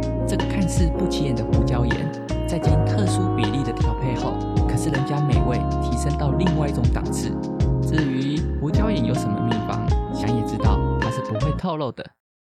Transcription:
0.00 1.49 A#1 loud
0.00 0.16 A#2 medium
0.00 0.18 G#3 medium
0.00 2.69 C4 medium
0.00 0.21 C#4 medium
0.00 0.41 D#4 medium
0.00 2.68 D#4 loud
0.00 0.23 F4 medium
0.00 closed hi-hat medium
0.00 shaker soft
0.16 0.78 A#2 medium
0.16 0.79 G#3 medium
0.16 0.80 C5 medium
0.21 0.81 C#4 medium
0.21 0.81 F4 medium
0.40 2.30 C#4 medium
0.40 cross-stick loud
0.40 shaker medium
0.61 shaker medium
0.77 kick medium
0.77 closed hi-hat medium
0.77 shaker soft
0.94 1.41 A#2 medium
0.94 1.41 G#3 medium
0.94 1.42 C5 medium
0.99 1.43 C#4 medium
0.99 1.44 F4 loud
1.16 shaker medium
1.37 shaker soft
1.48 2.43 A#2 medium
1.48 2.44 G#3 medium
1.48 2.45 C5 medium
1.53 1.87 C2 medium
1.53 2.45 C#4 medium
1.53 2.46 F4 loud
1.53 kick medium
1.53 closed hi-hat medium
1.53 shaker soft
1.90 cross-stick loud
1.90 shaker medium
2.13 shaker soft
2.29 2.48 A#1 medium
2.29 3.08 D#4 loud
2.29 closed hi-hat medium
2.29 shaker soft
2.50 shaker soft
2.62 3.71 G#2 loud
2.62 3.72 F#3 loud
2.62 3.73 A#3 loud
2.66 4.53 G#1 loud
2.66 3.73 C#4 loud
2.66 3.74 D#4 loud
2.66 kick loud
2.66 shaker medium
2.88 shaker soft
3.07 3.84 F#4 medium
3.07 closed hi-hat soft
3.07 shaker soft
3.43 cross-stick loud
3.43 shaker medium
3.65 shaker medium
3.80 4.21 A#4 medium
3.80 kick loud
3.80 closed hi-hat medium
3.80 shaker soft
3.98 4.45 G#2 medium
3.98 4.45 F#3 medium
3.98 4.46 A#3 medium
4.03 4.47 C#4 medium
4.03 4.48 D#4 medium
4.19 4.97 G#4 loud
4.19 shaker medium
4.40 shaker soft
4.54 4.90 A#1 medium
4.54 5.31 G#2 medium
4.54 5.32 F#3 medium
4.54 5.32 A#3 medium
4.54 kick medium
4.54 closed hi-hat medium
4.54 shaker soft
4.59 5.33 C#4 medium
4.59 5.34 D#4 medium
4.94 5.31 F#4 medium
4.94 cross-stick loud
4.94 shaker medium
5.17 shaker soft
5.30 6.07 C#2 medium
5.30 7.35 C#2 medium
5.30 5.39 E3 medium
5.30 6.08 G#3 medium
5.30 kick loud
5.30 closed hi-hat medium
5.30 shaker soft
5.34 6.11 F3 medium
5.34 6.09 C4 medium
5.34 6.10 D#4 medium
5.34 6.82 F4 medium
5.53 shaker soft
5.71 shaker medium
5.92 shaker soft
6.10 closed hi-hat medium
6.10 shaker soft
6.26 6.87 C#2 medium
6.26 6.34 D#3 medium
6.26 6.88 G#3 medium
6.30 6.91 F3 medium
6.30 6.89 C4 medium
6.30 6.90 D#4 medium
6.47 cross-stick loud
6.47 shaker medium
6.68 shaker medium
6.84 kick loud
6.84 closed hi-hat medium
6.84 shaker soft
7.02 7.48 C#2 medium
7.02 7.49 F3 medium
7.02 7.50 G#3 medium
7.02 shaker soft
7.07 7.51 C4 medium
7.07 7.52 D#4 medium
7.23 shaker medium
7.43 shaker soft
7.59 7.94 C2 medium
7.59 8.52 F3 medium
7.59 8.53 G#3 medium
7.59 8.54 C4 medium
7.59 kick medium
7.59 closed hi-hat medium
7.59 shaker soft
7.63 8.54 D#4 medium
7.83 shaker soft
7.98 cross-stick loud
7.98 shaker medium
8.21 shaker soft
8.37 8.55 C#2 medium
8.37 closed hi-hat medium
8.37 shaker soft
8.70 9.79 G#3 medium
8.70 9.80 C4 medium
8.70 kick loud
8.74 10.60 A#1 medium
8.74 9.81 C#4 medium
8.74 9.82 D#4 loud
8.74 shaker medium
8.97 shaker soft
9.14 9.91 F4 medium
9.14 closed hi-hat medium
9.14 shaker soft
9.51 cross-stick loud
9.51 shaker medium
9.73 shaker medium
9.88 10.27 G#4 medium
9.88 kick loud
9.88 closed hi-hat medium
9.88 shaker soft
10.06 10.52 G#3 medium
10.06 10.53 C4 medium
10.11 10.55 C#4 medium
10.11 10.56 D#4 medium
10.27 10.59 G#4 medium
10.27 shaker medium
10.48 shaker soft
10.60 11.55 G#3 medium
10.60 11.56 C4 medium
10.60 10.65 C5 medium
10.64 10.98 C2 medium
10.64 11.57 C#4 medium
10.64 11.58 F4 medium
10.64 11.00 A#4 medium
10.64 kick medium
10.64 closed hi-hat medium
10.64 shaker soft
11.02 11.35 C5 loud
11.02 cross-stick loud
11.02 shaker medium
11.25 shaker soft
11.35 11.41 D#5 medium
11.40 11.59 A#1 medium
11.40 11.52 C#5 loud
11.40 closed hi-hat medium
11.40 shaker soft

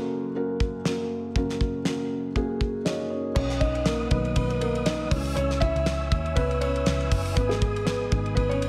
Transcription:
0.00 1.32 F#2 medium
0.00 1.32 C#3 medium
0.00 0.35 A#3 medium
0.00 0.35 C#4 medium
0.00 0.36 F#4 medium
0.00 3.37 A4 medium
0.00 0.36 A#4 medium
0.35 0.76 A#3 medium
0.35 0.76 C#4 medium
0.35 0.76 F#4 medium
0.35 0.77 A#4 medium
0.60 kick medium
0.85 1.26 A#3 medium
0.85 1.26 C#4 medium
0.85 1.27 F#4 medium
0.85 1.27 A#4 medium
0.85 snare loud
1.36 3.32 F#2 medium
1.36 3.32 C#3 medium
1.36 1.76 A#3 medium
1.36 1.77 C#4 medium
1.36 1.77 F#4 medium
1.36 1.77 A#4 medium
1.36 kick medium
1.49 snare soft
1.61 kick medium
1.85 2.26 A#3 medium
1.85 2.27 C#4 medium
1.85 2.27 F#4 medium
1.85 2.27 A#4 medium
1.85 snare medium
2.35 2.77 A#3 medium
2.35 2.77 C#4 medium
2.35 2.77 F#4 medium
2.35 2.77 G#4 medium
2.35 kick medium
2.61 kick medium
2.85 3.27 A#3 medium
2.85 3.10 C#4 medium
2.85 3.10 D#4 medium
2.85 3.27 F#4 medium
2.85 3.09 C#5 medium
2.85 3.11 D#5 medium
2.85 snare loud
3.10 3.35 C#4 soft
3.10 3.33 C#5 medium
3.35 4.07 B1 loud
3.35 3.60 C#4 medium
3.35 5.10 B4 medium
3.35 3.61 C#5 medium
3.35 5.09 D#5 medium
3.35 5.10 F#5 medium
3.35 5.09 D#6 medium
3.35 kick medium
3.35 crash medium
3.50 snare soft
3.50 ride soft
3.60 3.85 D#4 medium
3.60 3.84 D#5 medium
3.60 kick medium
3.60 ride soft
3.75 ride soft
3.85 4.10 A#3 medium
3.85 4.09 A#4 medium
3.85 snare loud
3.85 ride medium
4.11 4.34 B1 loud
4.11 4.83 D#3 medium
4.11 4.83 F#3 medium
4.11 4.18 B3 medium
4.11 4.16 B4 medium
4.11 kick medium
4.11 ride medium
4.25 ride soft
4.36 5.08 B1 loud
4.36 4.60 B3 medium
4.36 4.59 B4 medium
4.36 kick medium
4.36 ride medium
4.50 ride soft
4.61 4.85 A#3 medium
4.61 4.87 A#4 medium
4.61 ride medium
4.75 ride soft
4.86 5.10 D#4 medium
4.86 5.12 D#5 medium
4.86 snare loud
4.86 ride medium
5.11 5.35 C#2 loud
5.11 7.08 E3 medium
5.11 7.08 G#3 soft
5.11 5.35 C#4 medium
5.11 5.34 C#5 medium
5.11 7.35 C#5 medium
5.11 7.35 E5 medium
5.11 8.69 G#5 medium
5.11 7.35 E6 medium
5.11 kick loud
5.11 open hi-hat medium
5.11 ride medium
5.25 ride soft
5.36 5.73 C#2 loud
5.36 5.60 C#4 medium
5.36 5.59 C#5 loud
5.36 hi-hat pedal medium
5.36 ride medium
5.51 snare soft
5.51 ride soft
5.60 6.33 E4 medium
5.60 6.38 E5 loud
5.60 kick medium
5.60 ride medium
5.76 6.09 C#2 loud
5.76 ride soft
5.86 snare loud
5.86 ride medium
6.12 6.35 D#2 medium
6.12 kick medium
6.12 ride medium
6.26 ride soft
6.35 6.83 C#2 loud
6.35 6.60 B3 medium
6.35 6.62 B4 loud
6.35 kick medium
6.35 ride medium
6.51 ride soft
6.61 7.09 C#4 medium
6.61 7.08 C#5 loud
6.61 ride medium
6.76 ride soft
6.86 7.10 C#2 medium
6.86 snare loud
6.86 ride medium
7.01 ride soft
7.11 7.35 F#1 medium
7.11 kick medium
7.11 open hi-hat medium
7.11 ride medium
7.25 ride soft
7.35 8.08 G#1 loud
7.35 7.50 B3 medium
7.35 7.50 B4 medium
7.35 8.69 B4 medium
7.35 8.69 D#5 medium
7.35 8.69 D#6 medium
7.35 kick loud
7.35 hi-hat pedal medium
7.35 ride medium
7.49 7.85 G#3 medium
7.49 7.83 G#4 medium
7.49 snare soft
7.49 ride soft
7.62 kick medium
7.62 ride medium
7.76 ride soft
7.85 8.11 B3 medium
7.85 8.33 B4 medium
7.85 snare loud
7.85 ride medium
8.11 8.35 G#1 loud
8.11 8.69 D#3 medium
8.11 8.69 G#3 medium
8.11 8.36 B3 medium
8.11 kick loud
8.11 ride medium
8.26 ride soft
8.35 8.69 G#1 loud
8.35 8.50 B3 medium
8.35 8.49 B4 loud
8.35 kick medium
8.35 ride medium
8.49 8.69 C#4 medium
8.49 8.69 C#5 loud
8.49 ride soft
8.62 ride medium

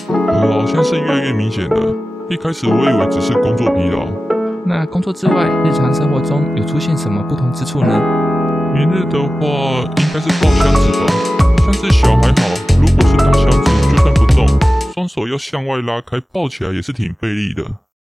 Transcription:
0.08 2.64 F#3 medium
0.08 2.64 A3 medium
0.08 2.65 C#4 medium
0.13 2.66 E4 medium
0.13 2.66 G#4 medium
0.28 0.42 E4 medium
0.28 0.41 E5 medium
0.42 0.72 C#4 medium
0.42 0.72 C#5 medium
0.78 1.06 B3 medium
0.78 1.06 B4 medium
1.08 1.38 C#4 medium
1.08 1.37 C#5 medium
1.71 1.88 A3 medium
1.71 1.87 A4 medium
2.65 5.21 F#3 medium
2.65 5.22 A3 medium
2.65 5.22 C#4 medium
2.70 5.23 E4 medium
2.70 5.24 G#4 medium
2.86 3.00 E4 medium
2.86 2.99 E5 medium
3.00 3.30 C#4 medium
3.00 3.30 C#5 medium
3.34 3.63 B3 medium
3.34 3.63 B4 medium
3.66 3.95 C#4 medium
3.66 3.95 C#5 medium
4.30 4.46 A3 medium
4.30 4.46 A4 medium
5.26 7.80 E2 medium
5.26 7.81 G#3 medium
5.26 7.81 B3 medium
5.26 7.82 C#4 medium
5.30 5.36 D4 medium
5.30 7.83 G#4 medium
5.36 7.85 E4 medium
7.82 10.37 E2 medium
7.82 10.38 G#3 medium
7.82 10.38 B3 medium
7.82 10.39 C#4 medium
7.86 10.40 E4 medium
7.86 7.93 G4 medium
7.94 10.43 G#4 medium
9.97 snare medium
10.29 snare medium
10.40 10.87 F#1 medium
10.40 12.96 F#3 medium
10.40 12.96 A3 medium
10.40 12.97 C#4 medium
10.40 kick loud
10.40 closed hi-hat loud
10.40 crash loud
10.44 12.98 E4 medium
10.44 12.98 G#4 medium
10.60 10.74 E5 medium
10.60 10.73 E6 medium
10.60 closed hi-hat medium
10.75 11.04 C#5 medium
10.75 11.04 C#6 medium
10.75 closed hi-hat medium
10.94 closed hi-hat medium
11.08 11.38 B4 medium
11.08 11.38 B5 medium
11.08 snare loud
11.08 closed hi-hat medium
11.25 closed hi-hat medium
11.39 11.68 A1 medium
11.39 11.70 C#5 medium
11.39 11.69 C#6 medium
11.39 kick medium
11.39 closed hi-hat medium
11.58 kick medium
11.58 closed hi-hat medium
11.73 closed hi-hat medium
11.90 kick medium
11.90 closed hi-hat soft
12.03 12.32 B1 loud
12.03 12.20 A4 medium
12.03 12.19 A5 medium
12.03 closed hi-hat medium
12.23 closed hi-hat medium
12.37 snare loud
12.37 closed hi-hat medium
12.56 closed hi-hat medium
12.69 12.97 F1 loud
12.69 closed hi-hat medium
12.87 closed hi-hat medium
12.99 13.57 F#1 loud
12.99 14.94 F#3 medium
12.99 14.94 A3 medium
12.99 14.94 C#4 medium
12.99 kick loud
12.99 closed hi-hat loud
13.03 14.94 E4 medium
13.03 14.94 G#4 medium
13.19 13.32 E5 medium
13.19 13.32 E6 medium
13.19 closed hi-hat medium
13.33 13.62 C#5 medium
13.33 13.62 C#6 medium
13.33 closed hi-hat medium
13.52 closed hi-hat medium
13.66 13.94 C#2 loud
13.66 13.95 B4 medium
13.66 13.95 B5 medium
13.66 snare loud
13.66 closed hi-hat medium
13.83 closed hi-hat medium
13.97 14.27 C#5 medium
13.97 14.27 C#6 medium
13.97 kick loud
13.97 closed hi-hat medium
14.16 kick medium
14.16 closed hi-hat medium
14.29 14.58 C#2 loud
14.29 kick loud
14.29 closed hi-hat medium
14.48 closed hi-hat soft
14.61 14.79 A4 medium
14.61 14.78 A5 medium
14.61 kick loud
14.61 snare soft
14.61 closed hi-hat medium
14.81 closed hi-hat medium

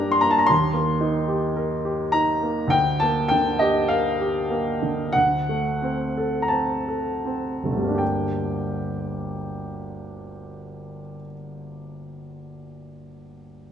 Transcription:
0.00 0.43 G2 soft
0.00 0.22 A#3 soft
0.00 0.52 D4 soft
0.00 0.52 G4 soft
0.00 0.53 A#4 soft
0.00 0.53 G5 medium
0.00 0.14 A#5 medium
0.11 0.22 C6 medium
0.21 0.49 A#3 soft
0.21 0.31 A#5 medium
0.31 0.40 A5 medium
0.39 0.49 A#5 medium
0.46 2.69 D#2 soft
0.46 2.12 C6 medium
0.74 1.17 A#3 soft
1.01 1.45 D#4 soft
1.28 1.73 G4 soft
1.56 2.03 A#4 soft
1.85 2.32 G4 soft
2.12 2.61 D#4 soft
2.12 2.72 A#5 medium
2.43 2.72 A#3 soft
2.67 5.08 D2 medium
2.67 3.01 G5 medium
3.00 3.49 A#3 soft
3.00 3.30 A5 medium
3.28 3.78 D3 soft
3.28 3.59 G5 medium
3.59 4.08 G4 soft
3.59 3.89 D#5 medium
3.88 4.39 A#4 soft
3.88 5.13 F5 medium
4.20 4.69 G4 soft
4.50 5.01 A#3 soft
4.82 5.15 D3 soft
5.12 7.69 D2 soft
5.12 6.41 F#5 medium
5.49 6.03 A3 soft
5.82 6.38 C4 soft
6.17 6.74 A4 soft
6.42 6.52 A#5 soft
6.48 7.10 C4 soft
6.48 7.99 A5 medium
6.88 7.50 A4 soft
7.25 7.86 C4 soft
7.64 11.02 G1 soft
7.64 8.01 A3 soft
7.70 11.09 D2 soft
7.77 11.15 G3 soft
7.82 11.20 A#3 soft
7.89 11.27 D4 soft
7.94 11.32 G4 soft
7.94 11.36 G5 soft

